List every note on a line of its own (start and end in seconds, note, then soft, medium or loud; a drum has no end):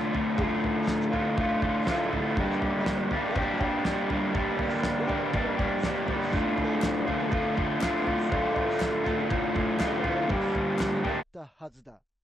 0.00 0.36 D2 medium
0.00 0.38 A2 medium
0.00 0.17 D3 medium
0.00 0.15 A3 medium
0.00 0.12 F4 loud
0.14 0.40 A3 medium
0.14 0.40 F4 medium
0.14 floor tom medium
0.18 0.39 D3 medium
0.37 1.37 D2 medium
0.37 1.36 A2 medium
0.37 1.14 D3 medium
0.37 1.12 A3 medium
0.37 kick loud
0.37 floor tom medium
0.42 1.10 F4 medium
0.64 floor tom medium
0.88 snare medium
0.88 floor tom medium
1.11 1.39 A3 medium
1.11 1.40 F4 medium
1.11 floor tom medium
1.15 1.38 D3 medium
1.37 1.86 A2 medium
1.37 1.64 D3 medium
1.37 1.63 A3 medium
1.37 1.61 F4 medium
1.37 kick loud
1.37 floor tom medium
1.62 1.87 D3 medium
1.62 1.88 A3 medium
1.62 1.89 F4 medium
1.62 kick medium
1.62 floor tom medium
1.86 2.35 D2 medium
1.86 2.35 A2 loud
1.86 2.14 D3 medium
1.86 2.11 A3 loud
1.86 2.09 F4 loud
1.86 snare medium
1.86 floor tom medium
2.10 2.36 A3 medium
2.10 2.34 F4 medium
2.10 floor tom medium
2.15 2.36 D3 medium
2.36 3.83 G2 medium
2.36 3.36 D3 medium
2.36 3.15 G3 medium
2.36 3.14 A#3 medium
2.36 3.12 D4 medium
2.36 3.11 G4 medium
2.36 kick loud
2.36 floor tom medium
2.62 floor tom medium
2.86 snare loud
2.86 floor tom medium
3.11 3.35 A#3 medium
3.11 3.38 D4 medium
3.11 3.38 G4 medium
3.11 floor tom medium
3.15 3.34 G3 medium
3.35 3.62 G3 medium
3.35 3.61 A#3 medium
3.35 3.61 D4 medium
3.35 3.59 G4 medium
3.35 kick loud
3.35 floor tom medium
3.60 3.84 G3 soft
3.60 3.85 A#3 medium
3.60 3.86 D4 medium
3.60 3.86 G4 medium
3.60 kick medium
3.60 floor tom medium
3.84 4.33 G2 medium
3.84 4.33 D3 medium
3.84 4.11 G3 loud
3.84 4.10 A#3 loud
3.84 4.10 D4 medium
3.84 4.08 G4 loud
3.84 snare loud
3.84 floor tom medium
4.09 4.34 G3 medium
4.09 4.35 A#3 medium
4.09 4.36 D4 medium
4.09 4.37 G4 medium
4.09 floor tom medium
4.34 5.34 G2 medium
4.34 5.34 D3 medium
4.34 5.11 G3 loud
4.34 5.09 A#3 medium
4.34 5.09 D4 medium
4.34 5.07 G4 medium
4.34 kick loud
4.34 floor tom medium
4.59 floor tom medium
4.83 snare loud
4.83 floor tom medium
5.08 5.32 A#3 medium
5.08 5.34 D4 medium
5.08 5.34 G4 medium
5.08 floor tom medium
5.12 5.31 G3 medium
5.33 5.60 G3 medium
5.33 5.58 A#3 medium
5.33 5.58 D4 medium
5.33 5.56 G4 medium
5.33 kick loud
5.33 floor tom medium
5.57 5.84 A#3 medium
5.57 5.86 D4 medium
5.57 5.85 G4 medium
5.57 kick medium
5.57 floor tom medium
5.61 5.83 G3 medium
5.83 6.32 G2 medium
5.83 6.32 D3 medium
5.83 6.10 G3 loud
5.83 6.10 A#3 medium
5.83 6.09 D4 medium
5.83 6.07 G4 loud
5.83 snare loud
5.83 floor tom medium
6.08 6.34 G3 medium
6.08 6.33 A#3 medium
6.08 9.60 D4 medium
6.08 6.32 G4 medium
6.08 floor tom medium
6.33 7.79 D2 medium
6.33 7.30 A2 medium
6.33 7.10 D3 medium
6.33 7.08 A3 medium
6.33 7.06 F4 medium
6.33 kick loud
6.33 floor tom medium
6.58 floor tom medium
6.82 snare loud
6.82 clap medium
6.82 floor tom medium
7.07 7.32 D3 medium
7.07 7.32 A3 medium
7.07 7.33 F4 medium
7.07 floor tom medium
7.31 7.80 A2 medium
7.31 7.58 D3 medium
7.31 7.57 A3 medium
7.31 7.54 F4 medium
7.31 kick loud
7.31 floor tom medium
7.55 7.80 D3 medium
7.55 7.82 A3 medium
7.55 7.82 F4 medium
7.55 kick medium
7.55 floor tom medium
7.80 8.28 D2 loud
7.80 8.29 A2 medium
7.80 8.07 D3 loud
7.80 8.05 A3 medium
7.80 8.03 F4 loud
7.80 snare loud
7.80 clap medium
7.80 floor tom medium
8.05 8.30 D3 medium
8.05 8.31 A3 medium
8.05 8.32 F4 medium
8.05 floor tom medium
8.30 9.30 D2 medium
8.30 9.27 A2 medium
8.30 9.06 D3 medium
8.30 9.04 A3 medium
8.30 9.03 F4 loud
8.30 kick medium
8.30 floor tom medium
8.56 floor tom medium
8.80 snare medium
8.80 clap medium
8.80 floor tom medium
9.04 9.28 D3 medium
9.04 9.29 A3 medium
9.04 9.31 F4 medium
9.04 floor tom medium
9.28 9.77 A2 medium
9.28 9.57 D3 medium
9.28 9.54 A3 medium
9.28 kick loud
9.28 floor tom medium
9.32 9.53 F4 medium
9.54 9.79 A3 medium
9.54 9.80 F4 medium
9.54 kick medium
9.54 floor tom medium
9.58 9.78 D3 medium
9.78 10.27 D2 medium
9.78 10.28 A2 loud
9.78 10.05 D3 loud
9.78 10.04 A3 loud
9.78 10.02 F4 loud
9.78 snare loud
9.78 clap medium
9.78 floor tom medium
10.03 10.28 D3 medium
10.03 10.29 A3 medium
10.03 10.28 F4 medium
10.03 floor tom medium
10.28 11.23 G2 medium
10.28 11.23 D3 medium
10.28 11.06 G3 medium
10.28 11.05 A#3 medium
10.28 11.04 D4 medium
10.28 11.03 G4 medium
10.28 kick loud
10.28 floor tom medium
10.55 floor tom medium
10.79 snare loud
10.79 clap medium
10.79 floor tom medium
11.04 11.23 G3 medium
11.04 11.23 A#3 medium
11.04 11.23 D4 medium
11.04 11.23 G4 medium
11.04 floor tom medium